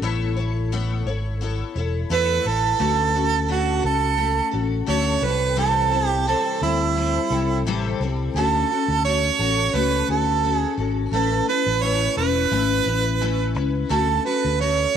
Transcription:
0.02 fingered electric bass A1, steel-string acoustic guitar A3 B3 E4 A4 C#5
0.37 steel-string acoustic guitar E4 A4 C#5
0.72 steel-string acoustic guitar A3 B3 E4 A4 C#5
1.06 fingered electric bass G#1, steel-string acoustic guitar E4 A4 C#5
1.41 steel-string acoustic guitar B3 E4 A4 C#5
1.75 fingered electric bass E1, steel-string acoustic guitar E4 A4 C#5
2.10 fingered electric bass E2, steel-string acoustic guitar A3 B3 E4 A4 C#5, harmonica B4
2.45 fingered electric bass A1, steel-string acoustic guitar E4 A4 C#5, harmonica A4
2.79 fingered electric bass D2, steel-string acoustic guitar D3 A3 C#4 F#4 A4
3.13 steel-string acoustic guitar C#4 F#4 A4
3.48 steel-string acoustic guitar D3 A3 C#4 F#4 A4, harmonica F#4
3.82 fingered electric bass C#2, steel-string acoustic guitar C#4 F#4 A4, harmonica A4
4.17 steel-string acoustic guitar A3 C#4 F#4 A4
4.51 fingered electric bass A1, steel-string acoustic guitar C#4 F#4 A4
4.86 fingered electric bass D2, steel-string acoustic guitar D3 A3 C#4 F#4 A4, harmonica C#5
5.21 fingered electric bass C2, steel-string acoustic guitar G3 C4 E4 A4, harmonica B4
5.56 steel-string acoustic guitar C3 E3 G3 C4 E4 A4, harmonica A4
5.91 steel-string acoustic guitar G3 C4 E4 A4
6.08 harmonica G4
6.27 steel-string acoustic guitar C3 E3 G3 C4 E4 A4, harmonica A4
6.61 fingered electric bass D2, steel-string acoustic guitar G3 C4 E4 A4, harmonica E4
6.96 steel-string acoustic guitar G3 C4 E4 A4
7.31 fingered electric bass C2, steel-string acoustic guitar G3 C4 E4 A4
7.64 fingered electric bass A1, steel-string acoustic guitar C3 E3 G3 C4 E4 A4
8.00 fingered electric bass C2, steel-string acoustic guitar G3 C4 E4 A4
8.35 fingered electric bass D2, steel-string acoustic guitar D3 A3 C#4 F#4 A4, harmonica A4
8.70 steel-string acoustic guitar C#4 F#4 A4
8.88 fingered electric bass D2
9.05 steel-string acoustic guitar A3 C#4 F#4 A4, harmonica C#5
9.39 fingered electric bass A1, steel-string acoustic guitar C#4 F#4 A4
9.74 fingered electric bass C#2, steel-string acoustic guitar A3 C#4 F#4 A4, harmonica B4
10.08 fingered electric bass D2, steel-string acoustic guitar C#4 F#4 A4, harmonica A4
10.43 steel-string acoustic guitar A3 C#4 F#4 A4
10.56 harmonica G#4
10.77 fingered electric bass G#1, steel-string acoustic guitar C#4 F#4 A4
11.12 fingered electric bass A1, steel-string acoustic guitar A3 C#4 E4 B4, harmonica A4
11.47 steel-string acoustic guitar C#4 E4 B4, harmonica B4
11.66 fingered electric bass A1
11.82 steel-string acoustic guitar A3 C#4 E4 B4, harmonica C#5
12.16 fingered electric bass E1, steel-string acoustic guitar C#4 E4 B4, harmonica B4
12.51 fingered electric bass G#1, steel-string acoustic guitar A3 C#4 E4 B4
12.86 fingered electric bass A1, steel-string acoustic guitar C#4 E4 B4
13.21 steel-string acoustic guitar A3 C#4 E4 B4
13.55 fingered electric bass C#2, steel-string acoustic guitar C#4 E4 B4
13.89 fingered electric bass D2, steel-string acoustic guitar D3 A3 C#4 F#4 A4, harmonica A4
14.24 steel-string acoustic guitar C#4 F#4 A4, harmonica B4
14.44 fingered electric bass D2
14.59 steel-string acoustic guitar A3 C#4 F#4 A4, harmonica C#5

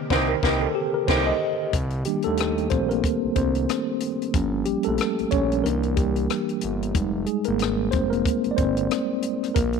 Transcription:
Already playing: analog synth pad C3 C4 G4 A#4, tine electric piano D3 D#3 A#3
0.10 analog synth bass C2, saxophone section C3 A#3 D#4, clean electric guitar G3 A#3 D#4 G4, tine electric piano C5, kick, snare
0.29 tine electric piano A#4
0.42 analog synth bass C2, saxophone section C3 A#3 D#4, clean electric guitar G3 A#3 D#4 G4, tine electric piano A#4, kick, snare
0.61 tine electric piano A4
0.75 tine electric piano G4
0.94 tine electric piano A#4
1.07 analog synth bass C2, saxophone section C3 A#3 D#4, clean electric guitar G3 A#3 D#4 G4, tine electric piano C5, kick, snare, crash
1.27 tine electric piano D#5
1.73 analog synth bass C2, kick, closed hi-hat
1.90 closed hi-hat
2.05 tine electric piano D#3 G3 A#3 D4 G4, closed hi-hat
2.22 analog synth bass D#2, tine electric piano A4, closed hi-hat
2.27 tine electric piano A3
2.37 cross-stick, closed hi-hat
2.58 closed hi-hat
2.70 analog synth bass A#1, tine electric piano C4 C5, kick, cross-stick, closed hi-hat
2.89 tine electric piano A#3 A#4, closed hi-hat
3.04 kick, closed hi-hat
3.24 analog synth bass C2
3.36 analog synth bass C2, tine electric piano C4 C5, kick, closed hi-hat
3.55 closed hi-hat
3.69 cross-stick, closed hi-hat
4.00 closed hi-hat
4.22 closed hi-hat
4.34 analog synth bass G1, tine electric piano F3 A#3 C#4, kick, closed hi-hat
4.65 analog synth bass A#1, tine electric piano G3 G4, closed hi-hat
4.83 analog synth bass A#1, tine electric piano A3 A4, closed hi-hat
4.98 cross-stick, closed hi-hat
5.19 analog synth bass A#1, closed hi-hat
5.31 analog synth bass A#1, tine electric piano C#4 C#5, kick, closed hi-hat
5.52 closed hi-hat
5.64 analog synth bass C2, tine electric piano E3 A#3 D4 A#4, closed hi-hat
5.83 closed hi-hat
5.96 analog synth bass C2, tine electric piano G3 G4, kick, closed hi-hat
6.16 closed hi-hat
6.30 cross-stick, closed hi-hat
6.49 closed hi-hat
6.61 analog synth bass G1, closed hi-hat
6.83 closed hi-hat
6.94 analog synth bass F1, tine electric piano G3 G#3 D#4, kick, closed hi-hat
7.26 tine electric piano G#3 G#4, closed hi-hat
7.44 analog synth bass G#1, tine electric piano A#3 A#4, closed hi-hat
7.59 cross-stick, closed hi-hat
7.91 analog synth bass F1, tine electric piano C4 C5, kick, cross-stick, closed hi-hat
8.10 tine electric piano A#3 A#4, closed hi-hat
8.26 kick, closed hi-hat
8.44 analog synth bass G1, closed hi-hat
8.51 tine electric piano D5
8.56 analog synth bass G1, tine electric piano C4 C5, kick, closed hi-hat
8.77 closed hi-hat
8.91 cross-stick, closed hi-hat
9.22 closed hi-hat
9.43 cross-stick, closed hi-hat
9.54 analog synth bass A#1, tine electric piano A#3 A#4, kick, closed hi-hat
9.73 closed hi-hat

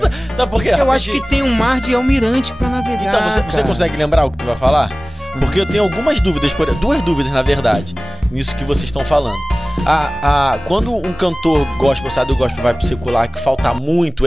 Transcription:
0.04 fingered electric bass A#1, kick, closed hi-hat
0.30 clean electric guitar F3 G#3 D4
0.55 fingered electric bass A#1, kick, snare, closed hi-hat
0.80 clean electric guitar F3 G#3 D4
1.06 harmonica C#5, closed hi-hat
1.23 harmonica F5
1.32 fingered electric bass A#1, clean electric guitar F3 G#3 D4, kick
1.57 snare, closed hi-hat
1.83 clean electric guitar F3 G#3 D4
1.96 muted fingered electric bass stroke
2.09 fingered electric bass D#2, kick, closed hi-hat
2.25 harmonica D#5
2.34 clean electric guitar D#3 A#3 C#4 G4
2.50 harmonica D#5
2.60 fingered electric bass D#2, harmonica G5, kick, snare, closed hi-hat
2.86 clean electric guitar D#3 A#3 C#4 G4
3.11 closed hi-hat
3.37 fingered electric bass A#1, clean electric guitar D#3 A#3 C#4 G4, kick
3.63 snare, closed hi-hat
3.88 clean electric guitar D#3 A#3 C#4 G4
4.14 fingered electric bass D#2, kick, closed hi-hat
4.39 clean electric guitar D#3 A#3 C#4 G4
4.65 fingered electric bass D#2, kick, snare, closed hi-hat
4.91 clean electric guitar D#3 A#3 C#4 G4
5.16 harmonica C#5, closed hi-hat
5.34 harmonica F5
5.41 fingered electric bass D#2, clean electric guitar D#3 A#3 C#4 G4, kick
5.68 snare, closed hi-hat
5.92 clean electric guitar D#3 A#3 C#4 G4
6.07 muted fingered electric bass stroke
6.19 fingered electric bass A#1, kick, closed hi-hat
6.35 harmonica C#5
6.44 clean electric guitar F3 G#3 D4 F4
6.60 harmonica C#5
6.69 fingered electric bass A#1, harmonica A#5, kick, snare, closed hi-hat
6.95 clean electric guitar F3 G#3 D4 F4
7.21 closed hi-hat
7.46 fingered electric bass F2, clean electric guitar F3 G#3 D4 F4, kick
7.62 snare
7.71 snare, closed hi-hat
7.97 clean electric guitar F3 G#3 D4 F4
8.22 fingered electric bass A#1, kick, closed hi-hat
8.48 clean electric guitar F3 G#3 D4 F4
8.74 fingered electric bass A#1, kick, snare, closed hi-hat
8.99 clean electric guitar F3 G#3 D4 F4
9.25 harmonica C6, closed hi-hat
9.50 fingered electric bass A#1, clean electric guitar F3 G#3 D4 F4, harmonica A#5, kick
9.67 harmonica C6
9.76 harmonica A#5, snare, closed hi-hat
10.01 clean electric guitar F3 G#3 D4 F4, harmonica A5
10.16 muted fingered electric bass stroke
10.27 fingered electric bass F1, kick, closed hi-hat
10.53 clean electric guitar D#3 A3 C4 F4
10.78 fingered electric bass F1, kick, snare, closed hi-hat
11.04 clean electric guitar D#3 A3 C4 F4
11.30 harmonica C6, closed hi-hat
11.55 fingered electric bass C2, clean electric guitar D#3 A3 C4 F4, harmonica G#5, kick
11.71 harmonica C6, snare
11.81 harmonica G#5, snare, closed hi-hat
12.05 clean electric guitar D#3 A3 C4 F4, harmonica A#5
12.31 fingered electric bass D#2, kick, closed hi-hat
12.57 clean electric guitar D#3 A#3 C#4 G4, upright piano D#5
12.68 upright piano E5
12.72 upright piano F5
12.82 fingered electric bass D#2, kick, snare, closed hi-hat
13.08 clean electric guitar D#3 A#3 C#4 G4
13.33 upright piano D#5, closed hi-hat
13.59 fingered electric bass D#2, clean electric guitar D#3 A#3 C#4 G4, harmonica A#5, kick
13.74 snare

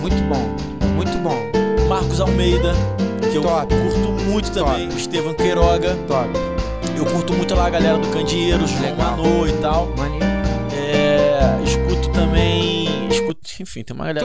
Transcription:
Already playing: nylon-string guitar D3 A#4
0.08 upright bass D2, nylon-string guitar G3 C4 D4 A4, snare
0.33 cross-stick, snare
0.57 kick, snare
0.81 upright bass F2, nylon-string guitar D3 G3 C4 D4 G4, kick, snare
1.05 nylon-string guitar F4, cross-stick, snare
1.29 nylon-string guitar A#4, snare
1.53 nylon-string guitar G3 A#3 E4 A4, kick, snare
1.77 upright bass C2, nylon-string guitar C3, kick, cross-stick, snare
2.01 upright bass C2, snare
2.25 nylon-string guitar G3 A#3 E4 A#4, snare
2.49 nylon-string guitar C5, kick, snare
2.73 upright bass G2, nylon-string guitar G2, kick, cross-stick, snare
2.98 nylon-string guitar G3 A#3 E4, snare
3.21 nylon-string guitar A#4, cross-stick, snare
3.46 kick, snare
3.58 nylon-string guitar A4
3.70 upright bass A1, nylon-string guitar A2 G3 C4 E4 A4, kick, snare
3.93 upright bass A1, nylon-string guitar G3 C4 E4, snare
4.17 nylon-string guitar G4, cross-stick, snare
4.42 nylon-string guitar F4, kick, snare
4.65 upright bass D2, nylon-string guitar D3 A3 C4 F4, kick, snare
4.90 cross-stick, snare
5.13 nylon-string guitar A#4, snare
5.37 nylon-string guitar F3 C4 E4 A4, kick, snare
5.62 upright bass D2, nylon-string guitar D3, string section C5 D5 E5 D6, kick, cross-stick, snare
5.86 upright bass D2, snare
6.10 nylon-string guitar F3 C4 E4 A#4, snare
6.34 nylon-string guitar C5, kick, snare
6.58 upright bass A1, nylon-string guitar A2, kick, cross-stick, snare
6.82 nylon-string guitar F3 C4 E4, snare
7.06 nylon-string guitar C5, cross-stick, snare
7.31 nylon-string guitar G3 C4 D4 A#4, kick, snare
7.54 upright bass A#1, nylon-string guitar A#2, string section G5 C6, kick, snare
7.78 upright bass A#1, nylon-string guitar G3 C4 D4 A4, snare
8.03 cross-stick, snare
8.27 kick, snare
8.51 upright bass F2, nylon-string guitar F3 G3 C4 D4 G4, kick, snare
8.75 nylon-string guitar F4, cross-stick, snare
8.98 upright bass A#1, nylon-string guitar G#3 D4 F4 C5, string section A#4 F5 G#5 D6, snare
9.23 nylon-string guitar G3 D4 D#4 A#4, kick, snare
9.47 upright bass A#1, nylon-string guitar A#2, string section A#4 D5 G5 D6, kick, cross-stick, snare
9.71 upright bass A#1, snare
9.96 nylon-string guitar C5, snare
10.20 nylon-string guitar G3 D4 D#4 D5, kick, snare
10.44 upright bass A#1, nylon-string guitar A#2, kick, cross-stick, snare
10.68 snare
10.92 nylon-string guitar G3 D4 D#4 D5, cross-stick, snare
11.16 nylon-string guitar C5, kick, snare
11.40 upright bass C2, nylon-string guitar C3 G3 A#3 E4, string section E5 C6, kick, snare
11.64 upright bass C2, nylon-string guitar A#4, snare
11.88 cross-stick, snare
12.12 nylon-string guitar G3 A#3 E4, kick, snare
12.36 upright bass G2, nylon-string guitar G2 A4, kick, snare
12.61 nylon-string guitar G4, cross-stick, snare
12.85 nylon-string guitar G3 A#3 E4 C5, snare
13.09 nylon-string guitar A#4, kick, snare

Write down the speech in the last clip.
muito bom, Muito bom. muito bom, Marcos Almeida, que eu Top. curto muito também. Top. O Estevam Queiroga. top, Eu curto muito lá a galera do Candeeiro, João Legal. Manu e tal. maneiro. É, escuto também. Escuto, enfim, tem uma galera.